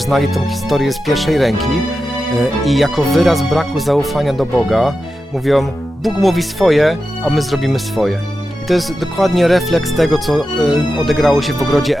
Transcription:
0.00 0.10 F#2 medium
0.00 0.11 G#3 medium
0.00 0.11 B4 loud
0.00 0.11 G#5 loud
0.11 0.52 F#2 loud
0.11 0.58 A3 loud
0.11 0.34 C#4 medium
0.11 0.34 A4 medium
0.11 0.59 C#5 loud
0.11 0.58 A5 loud
0.59 0.68 A3 loud
0.59 0.68 C#5 loud
0.59 0.83 A5 loud
0.83 0.91 G#3 loud
0.83 0.91 B4 medium
0.83 1.07 G#5 loud
1.06 1.46 D2 loud
1.06 1.54 F#3 loud
1.06 1.29 D4 loud
1.06 1.29 B4 loud
1.06 1.54 B4 loud
1.06 1.54 F#5 loud
1.54 1.95 D2 loud
1.54 2.01 B3 loud
1.54 1.77 E4 loud
1.54 1.77 G#4 medium
1.54 2.02 D5 loud
1.54 2.02 B5 loud
2.03 2.51 B3 loud
2.03 2.51 D5 loud
2.03 2.51 B5 loud
2.51 2.93 C#2 loud
2.51 2.76 A3 loud
2.51 2.74 E4 loud
2.51 2.74 A4 loud
2.51 2.76 C#5 loud
2.51 2.60 A5 loud
2.76 3.01 B3 loud
2.76 3.01 D5 loud
2.76 3.00 B5 loud
3.00 3.42 F#2 loud
3.00 3.23 C#4 medium
3.00 3.73 C#4 loud
3.00 3.23 A4 loud
3.00 3.73 F#5 loud
3.00 3.75 C#6 loud
3.75 3.83 A3 medium
3.75 3.83 C#5 medium
3.75 3.84 A5 medium
3.99 4.41 D2 medium
3.99 4.24 F#3 medium
3.99 4.23 D4 medium
3.99 4.23 A4 medium
3.99 4.25 A4 medium
3.99 4.24 F#5 loud
4.24 4.50 G#3 medium
4.24 4.51 B4 medium
4.24 4.33 G#5 medium
4.50 4.93 E2 medium
4.50 5.02 F#3 loud
4.50 4.74 C#4 medium
4.50 4.74 A4 medium
4.50 5.01 A4 medium
4.50 5.01 F#5 loud
5.02 5.53 E3 medium
5.02 5.53 A4 medium
5.02 5.54 E5 medium
5.53 5.96 E2 medium
5.53 5.77 B3 medium
5.53 5.77 G#4 medium
6.04 7.48 A1 medium
6.04 7.48 A2 medium
6.04 6.51 E4 loud
6.04 6.50 E5 medium
6.04 6.51 E6 loud
6.54 6.78 A4 medium
6.54 6.79 A5 medium
6.54 6.78 A6 loud
6.78 7.03 G#4 medium
6.78 7.03 G#5 medium
6.78 6.86 G#6 medium
7.02 7.52 F#4 loud
7.02 7.51 F#5 loud
7.02 7.51 F#6 loud
7.51 8.49 G#1 medium
7.51 8.49 G#2 medium
7.51 8.01 E4 medium
7.51 8.00 E5 medium
7.51 8.02 E6 medium
8.01 8.51 D4 medium
8.01 8.50 D5 medium
8.01 8.51 D6 loud
8.51 9.00 A1 medium
8.51 9.00 A2 medium
8.51 9.00 C#4 loud
8.51 9.00 C#5 medium
8.51 8.99 C#6 loud
8.99 10.46 E1 loud
8.99 10.46 E2 medium
8.99 9.49 E4 loud
8.99 9.49 E5 medium
8.99 9.49 E6 loud
9.48 9.97 A4 loud
9.48 9.97 A5 loud
9.48 9.97 A6 loud
9.96 10.46 G#4 loud
9.96 10.45 G#5 medium
9.96 10.45 G#6 loud
10.45 11.40 D#2 loud
10.45 11.41 D#2 loud
10.45 10.70 F#4 loud
10.45 10.70 F#5 loud
10.45 10.69 F#6 loud
10.70 10.94 E4 loud
10.70 10.95 E5 loud
10.70 10.94 E6 loud
10.93 11.42 D#4 loud
10.93 11.42 D#5 loud
10.93 11.42 D#6 loud
11.42 11.88 E1 loud
11.42 11.88 E2 loud
11.42 11.88 D4 loud
11.42 11.88 D5 loud
11.42 11.88 D6 loud

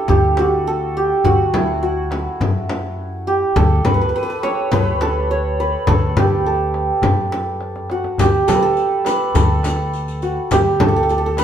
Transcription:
0.00 1.16 D4 medium
0.00 1.53 E4 medium
0.00 0.67 A4 medium
0.08 1.10 D2 medium
0.08 0.45 G4 medium
0.08 frame drum medium
0.08 tombak dum medium
0.37 1.03 F#4 medium
0.37 tombak tek medium
0.37 frame drum medium
0.52 tombak ka soft
0.67 3.56 A4 medium
0.97 1.31 G4 medium
1.24 2.26 D2 medium
1.24 1.82 F#4 medium
1.24 tombak dum medium
1.24 frame drum medium
1.54 5.01 E4 medium
1.54 frame drum medium
1.83 3.33 F#4 medium
1.97 tombak ka soft
2.11 tombak tek medium
2.11 frame drum medium
2.26 tombak ka soft
2.40 3.42 F#2 medium
2.40 tombak dum medium
2.40 frame drum medium
2.69 tombak tek medium
2.69 frame drum medium
2.84 tombak ka soft
3.27 6.18 G4 medium
3.56 3.82 D2 medium
3.56 5.01 A4 medium
3.56 frame drum medium
3.56 tombak dum medium
3.85 4.11 D2 medium
3.85 3.94 B4 medium
3.85 frame drum medium
3.85 tombak dum medium
3.94 4.01 B4 medium
4.01 4.09 B4 medium
4.09 4.15 B4 medium
4.16 4.22 B4 medium
4.23 4.29 B4 medium
4.30 4.72 B4 medium
4.30 tombak ka soft
4.43 5.30 C#5 medium
4.43 tombak tek medium
4.43 frame drum medium
4.57 tombak ka soft
4.72 5.74 D2 medium
4.72 5.60 B4 loud
4.72 frame drum medium
4.72 tombak dum medium
5.01 5.88 A4 medium
5.01 tombak tek medium
5.01 frame drum medium
5.16 tombak ka soft
5.31 7.86 C#5 medium
5.60 8.33 B4 medium
5.87 6.89 D2 medium
5.87 6.46 A4 medium
5.87 tombak dum medium
5.87 frame drum medium
6.16 7.97 G4 medium
6.16 tombak dum medium
6.16 frame drum medium
6.30 tombak ka soft
6.46 8.47 A4 medium
6.74 tombak tek medium
6.88 tombak ka soft
7.02 8.05 F#2 medium
7.02 tombak dum medium
7.02 frame drum medium
7.32 frame drum medium
7.46 tombak ka soft
7.61 tombak tek medium
7.76 tombak ka medium
7.90 8.26 F#4 medium
7.90 tombak tek medium
8.04 tombak ka medium
8.18 8.45 D2 medium
8.18 10.29 G4 medium
8.18 riq medium
8.18 tombak dum medium
8.18 frame drum medium
8.48 8.74 D2 medium
8.48 8.62 A4 medium
8.48 riq medium
8.48 frame drum medium
8.54 9.05 B4 medium
8.62 9.34 A4 medium
8.77 riq soft
8.91 tombak ka soft
9.05 11.38 B4 medium
9.05 riq soft
9.05 tombak tek medium
9.05 frame drum medium
9.19 tombak ka soft
9.34 10.37 D2 medium
9.34 10.80 A4 medium
9.34 riq medium
9.34 tombak dum medium
9.34 frame drum medium
9.63 riq soft
9.63 tombak tek medium
9.63 frame drum medium
9.78 tombak ka soft
9.93 riq soft
10.08 riq soft
10.22 10.58 F#4 medium
10.22 riq soft
10.51 11.44 D2 medium
10.51 11.44 G4 medium
10.51 riq medium
10.51 tombak dum medium
10.51 frame drum medium
10.80 10.88 A4 medium
10.80 frame drum medium
10.80 tombak dum medium
10.88 10.96 A4 medium
10.96 11.03 A4 medium
11.03 11.10 A4 medium
11.09 11.18 A4 medium
11.09 riq soft
11.18 11.26 A4 medium
11.23 11.44 A4 medium
11.23 tombak ka soft
11.37 11.44 B4 loud
11.37 riq soft
11.37 tombak tek medium
11.37 frame drum medium

